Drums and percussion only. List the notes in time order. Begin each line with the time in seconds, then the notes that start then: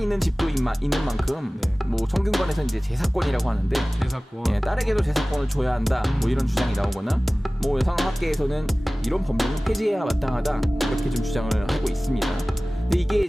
0.22 kick, closed hi-hat
0.39 cross-stick, snare
0.57 closed hi-hat
0.75 closed hi-hat
0.92 cross-stick, snare, closed hi-hat
1.10 closed hi-hat
1.19 kick, cross-stick
1.28 closed hi-hat
1.63 kick, closed hi-hat
1.81 cross-stick
1.98 closed hi-hat
2.16 kick
2.34 snare, closed hi-hat
2.51 closed hi-hat
2.69 closed hi-hat
3.04 kick, closed hi-hat
3.22 cross-stick, snare
3.40 closed hi-hat
3.75 cross-stick, snare, closed hi-hat
3.93 closed hi-hat
4.02 kick, cross-stick
4.10 closed hi-hat
4.45 kick, closed hi-hat
4.63 cross-stick
4.81 closed hi-hat
4.98 kick
5.16 snare, closed hi-hat
5.34 closed hi-hat
5.51 closed hi-hat
5.87 kick, closed hi-hat
6.04 cross-stick, snare, closed hi-hat
6.22 closed hi-hat
6.40 closed hi-hat
6.57 cross-stick, snare, closed hi-hat
6.75 closed hi-hat
6.84 kick, cross-stick
6.92 closed hi-hat
7.10 closed hi-hat
7.28 kick, closed hi-hat
7.45 cross-stick
7.63 closed hi-hat
7.81 kick
7.98 snare, closed hi-hat
8.16 closed hi-hat
8.34 closed hi-hat
8.69 kick, closed hi-hat
8.87 cross-stick, snare
9.04 closed hi-hat
9.40 cross-stick, snare, closed hi-hat
9.57 closed hi-hat
9.66 kick, cross-stick
9.75 closed hi-hat
10.10 kick, closed hi-hat
10.28 cross-stick
10.45 closed hi-hat
10.63 kick
10.81 snare, closed hi-hat
10.98 closed hi-hat
11.16 closed hi-hat
11.51 kick, closed hi-hat
11.69 cross-stick, snare
11.71 snare
11.74 snare
11.76 snare
11.87 closed hi-hat
12.04 closed hi-hat
12.22 cross-stick, snare, closed hi-hat
12.39 closed hi-hat
12.49 kick, cross-stick
12.57 closed hi-hat
12.92 kick, closed hi-hat
13.10 cross-stick